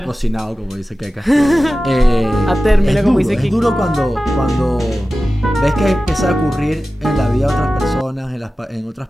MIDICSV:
0, 0, Header, 1, 5, 480
1, 0, Start_track
1, 0, Tempo, 322754
1, 567, Time_signature, 3, 2, 24, 8
1, 11912, End_track
2, 0, Start_track
2, 0, Title_t, "Muted trumpet"
2, 0, Program_c, 0, 59
2, 2529, Note_on_c, 0, 65, 68
2, 3007, Note_on_c, 0, 66, 68
2, 3029, Note_off_c, 0, 65, 0
2, 3292, Note_off_c, 0, 66, 0
2, 3307, Note_on_c, 0, 68, 75
2, 4191, Note_off_c, 0, 68, 0
2, 5411, Note_on_c, 0, 65, 72
2, 5838, Note_off_c, 0, 65, 0
2, 5885, Note_on_c, 0, 66, 76
2, 6014, Note_off_c, 0, 66, 0
2, 6186, Note_on_c, 0, 68, 82
2, 7246, Note_off_c, 0, 68, 0
2, 8085, Note_on_c, 0, 71, 83
2, 8233, Note_off_c, 0, 71, 0
2, 8242, Note_on_c, 0, 70, 84
2, 8540, Note_on_c, 0, 68, 91
2, 8563, Note_off_c, 0, 70, 0
2, 9018, Note_off_c, 0, 68, 0
2, 9027, Note_on_c, 0, 66, 75
2, 9928, Note_off_c, 0, 66, 0
2, 10477, Note_on_c, 0, 68, 76
2, 10919, Note_off_c, 0, 68, 0
2, 11129, Note_on_c, 0, 66, 75
2, 11573, Note_off_c, 0, 66, 0
2, 11607, Note_on_c, 0, 68, 80
2, 11912, Note_off_c, 0, 68, 0
2, 11912, End_track
3, 0, Start_track
3, 0, Title_t, "Grand piano"
3, 0, Program_c, 1, 0
3, 2024, Note_on_c, 1, 49, 51
3, 2030, Note_on_c, 1, 54, 46
3, 2033, Note_on_c, 1, 59, 47
3, 2037, Note_on_c, 1, 68, 57
3, 2039, Note_on_c, 1, 65, 47
3, 3352, Note_off_c, 1, 49, 0
3, 3354, Note_off_c, 1, 54, 0
3, 3356, Note_off_c, 1, 59, 0
3, 3358, Note_off_c, 1, 68, 0
3, 3359, Note_off_c, 1, 65, 0
3, 3451, Note_on_c, 1, 51, 59
3, 3457, Note_on_c, 1, 56, 53
3, 3463, Note_on_c, 1, 61, 52
3, 3464, Note_on_c, 1, 66, 52
3, 3474, Note_on_c, 1, 70, 69
3, 4785, Note_off_c, 1, 51, 0
3, 4788, Note_off_c, 1, 56, 0
3, 4791, Note_off_c, 1, 61, 0
3, 4792, Note_off_c, 1, 66, 0
3, 4796, Note_off_c, 1, 70, 0
3, 5379, Note_on_c, 1, 53, 42
3, 5381, Note_on_c, 1, 58, 36
3, 5387, Note_on_c, 1, 63, 36
3, 5388, Note_on_c, 1, 68, 40
3, 5400, Note_on_c, 1, 71, 45
3, 5648, Note_off_c, 1, 53, 0
3, 5649, Note_off_c, 1, 58, 0
3, 5652, Note_off_c, 1, 63, 0
3, 5653, Note_off_c, 1, 68, 0
3, 5658, Note_off_c, 1, 71, 0
3, 6341, Note_on_c, 1, 51, 58
3, 6346, Note_on_c, 1, 56, 54
3, 6351, Note_on_c, 1, 61, 56
3, 6353, Note_on_c, 1, 66, 51
3, 6359, Note_on_c, 1, 70, 68
3, 6609, Note_off_c, 1, 51, 0
3, 6611, Note_off_c, 1, 56, 0
3, 6614, Note_off_c, 1, 61, 0
3, 6615, Note_off_c, 1, 66, 0
3, 6618, Note_off_c, 1, 70, 0
3, 7598, Note_on_c, 1, 49, 51
3, 7603, Note_on_c, 1, 54, 51
3, 7606, Note_on_c, 1, 59, 48
3, 7614, Note_on_c, 1, 65, 51
3, 7616, Note_on_c, 1, 68, 62
3, 7754, Note_off_c, 1, 49, 0
3, 7757, Note_off_c, 1, 54, 0
3, 7758, Note_off_c, 1, 59, 0
3, 7762, Note_off_c, 1, 65, 0
3, 7763, Note_off_c, 1, 68, 0
3, 8070, Note_on_c, 1, 51, 57
3, 8078, Note_on_c, 1, 56, 53
3, 8080, Note_on_c, 1, 61, 50
3, 8086, Note_on_c, 1, 66, 53
3, 8086, Note_on_c, 1, 70, 66
3, 8230, Note_off_c, 1, 51, 0
3, 8234, Note_off_c, 1, 56, 0
3, 8235, Note_off_c, 1, 61, 0
3, 8238, Note_off_c, 1, 66, 0
3, 8238, Note_off_c, 1, 70, 0
3, 8564, Note_on_c, 1, 51, 66
3, 8565, Note_on_c, 1, 56, 54
3, 8567, Note_on_c, 1, 61, 57
3, 8574, Note_on_c, 1, 66, 58
3, 8577, Note_on_c, 1, 70, 69
3, 8717, Note_off_c, 1, 51, 0
3, 8717, Note_off_c, 1, 56, 0
3, 8718, Note_off_c, 1, 61, 0
3, 8722, Note_off_c, 1, 66, 0
3, 8723, Note_off_c, 1, 70, 0
3, 9197, Note_on_c, 1, 51, 65
3, 9199, Note_on_c, 1, 56, 60
3, 9200, Note_on_c, 1, 61, 64
3, 9214, Note_on_c, 1, 66, 62
3, 9216, Note_on_c, 1, 70, 74
3, 9475, Note_off_c, 1, 51, 0
3, 9476, Note_off_c, 1, 56, 0
3, 9477, Note_off_c, 1, 61, 0
3, 9484, Note_off_c, 1, 66, 0
3, 9485, Note_off_c, 1, 70, 0
3, 10475, Note_on_c, 1, 51, 59
3, 10476, Note_on_c, 1, 56, 54
3, 10482, Note_on_c, 1, 61, 58
3, 10486, Note_on_c, 1, 66, 57
3, 10490, Note_on_c, 1, 70, 64
3, 10631, Note_off_c, 1, 51, 0
3, 10631, Note_off_c, 1, 56, 0
3, 10634, Note_off_c, 1, 61, 0
3, 10636, Note_off_c, 1, 66, 0
3, 10638, Note_off_c, 1, 70, 0
3, 11139, Note_on_c, 1, 49, 58
3, 11140, Note_on_c, 1, 54, 51
3, 11146, Note_on_c, 1, 59, 52
3, 11147, Note_on_c, 1, 77, 54
3, 11152, Note_on_c, 1, 68, 62
3, 11593, Note_off_c, 1, 49, 0
3, 11594, Note_off_c, 1, 54, 0
3, 11597, Note_off_c, 1, 59, 0
3, 11597, Note_off_c, 1, 77, 0
3, 11600, Note_off_c, 1, 68, 0
3, 11609, Note_on_c, 1, 53, 65
3, 11613, Note_on_c, 1, 63, 57
3, 11615, Note_on_c, 1, 58, 56
3, 11623, Note_on_c, 1, 68, 57
3, 11628, Note_on_c, 1, 71, 74
3, 11879, Note_off_c, 1, 53, 0
3, 11881, Note_off_c, 1, 63, 0
3, 11882, Note_off_c, 1, 58, 0
3, 11886, Note_off_c, 1, 68, 0
3, 11889, Note_off_c, 1, 71, 0
3, 11912, End_track
4, 0, Start_track
4, 0, Title_t, "Upright bass"
4, 0, Program_c, 2, 32
4, 2012, Note_on_c, 2, 32, 71
4, 3392, Note_off_c, 2, 32, 0
4, 3449, Note_on_c, 2, 32, 74
4, 4831, Note_off_c, 2, 32, 0
4, 4880, Note_on_c, 2, 32, 79
4, 6266, Note_off_c, 2, 32, 0
4, 6327, Note_on_c, 2, 35, 79
4, 7708, Note_off_c, 2, 35, 0
4, 7771, Note_on_c, 2, 32, 81
4, 8973, Note_off_c, 2, 32, 0
4, 9032, Note_on_c, 2, 30, 66
4, 9196, Note_off_c, 2, 30, 0
4, 9204, Note_on_c, 2, 32, 79
4, 10584, Note_off_c, 2, 32, 0
4, 10639, Note_on_c, 2, 32, 88
4, 11844, Note_off_c, 2, 32, 0
4, 11912, End_track
5, 0, Start_track
5, 0, Title_t, "Drums"
5, 573, Note_on_c, 9, 42, 43
5, 722, Note_off_c, 9, 42, 0
5, 1047, Note_on_c, 9, 42, 39
5, 1196, Note_off_c, 9, 42, 0
5, 1531, Note_on_c, 9, 42, 48
5, 1679, Note_off_c, 9, 42, 0
5, 2015, Note_on_c, 9, 46, 34
5, 2164, Note_off_c, 9, 46, 0
5, 2496, Note_on_c, 9, 42, 36
5, 2645, Note_off_c, 9, 42, 0
5, 2979, Note_on_c, 9, 42, 41
5, 3128, Note_off_c, 9, 42, 0
5, 3459, Note_on_c, 9, 46, 34
5, 3607, Note_off_c, 9, 46, 0
5, 3769, Note_on_c, 9, 38, 27
5, 3917, Note_off_c, 9, 38, 0
5, 3945, Note_on_c, 9, 46, 34
5, 4093, Note_off_c, 9, 46, 0
5, 4415, Note_on_c, 9, 42, 43
5, 4563, Note_off_c, 9, 42, 0
5, 4902, Note_on_c, 9, 46, 33
5, 5050, Note_off_c, 9, 46, 0
5, 5381, Note_on_c, 9, 42, 40
5, 5529, Note_off_c, 9, 42, 0
5, 5686, Note_on_c, 9, 46, 30
5, 5835, Note_off_c, 9, 46, 0
5, 5862, Note_on_c, 9, 42, 45
5, 6010, Note_off_c, 9, 42, 0
5, 6333, Note_on_c, 9, 38, 38
5, 6481, Note_off_c, 9, 38, 0
5, 6654, Note_on_c, 9, 38, 53
5, 6802, Note_off_c, 9, 38, 0
5, 6805, Note_on_c, 9, 48, 47
5, 6953, Note_off_c, 9, 48, 0
5, 7124, Note_on_c, 9, 38, 65
5, 7272, Note_off_c, 9, 38, 0
5, 7295, Note_on_c, 9, 38, 49
5, 7443, Note_off_c, 9, 38, 0
5, 7595, Note_on_c, 9, 36, 65
5, 7597, Note_on_c, 9, 49, 58
5, 7743, Note_off_c, 9, 36, 0
5, 7746, Note_off_c, 9, 49, 0
5, 8075, Note_on_c, 9, 36, 42
5, 8224, Note_off_c, 9, 36, 0
5, 8255, Note_on_c, 9, 42, 45
5, 8404, Note_off_c, 9, 42, 0
5, 8564, Note_on_c, 9, 46, 35
5, 8712, Note_off_c, 9, 46, 0
5, 8738, Note_on_c, 9, 42, 51
5, 8887, Note_off_c, 9, 42, 0
5, 9034, Note_on_c, 9, 36, 71
5, 9037, Note_on_c, 9, 51, 66
5, 9183, Note_off_c, 9, 36, 0
5, 9186, Note_off_c, 9, 51, 0
5, 9695, Note_on_c, 9, 42, 45
5, 9844, Note_off_c, 9, 42, 0
5, 9994, Note_on_c, 9, 46, 36
5, 10143, Note_off_c, 9, 46, 0
5, 10173, Note_on_c, 9, 42, 50
5, 10322, Note_off_c, 9, 42, 0
5, 10478, Note_on_c, 9, 46, 35
5, 10627, Note_off_c, 9, 46, 0
5, 10649, Note_on_c, 9, 46, 41
5, 10798, Note_off_c, 9, 46, 0
5, 11124, Note_on_c, 9, 38, 32
5, 11127, Note_on_c, 9, 42, 46
5, 11273, Note_off_c, 9, 38, 0
5, 11276, Note_off_c, 9, 42, 0
5, 11422, Note_on_c, 9, 36, 48
5, 11570, Note_off_c, 9, 36, 0
5, 11596, Note_on_c, 9, 42, 49
5, 11745, Note_off_c, 9, 42, 0
5, 11912, End_track
0, 0, End_of_file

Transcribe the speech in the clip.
está cocinado como dice Keka. Eh, A término, es como duro, dice Es Kiki. duro cuando, cuando ves que empieza a ocurrir en la vida de otras personas, en, las, en otras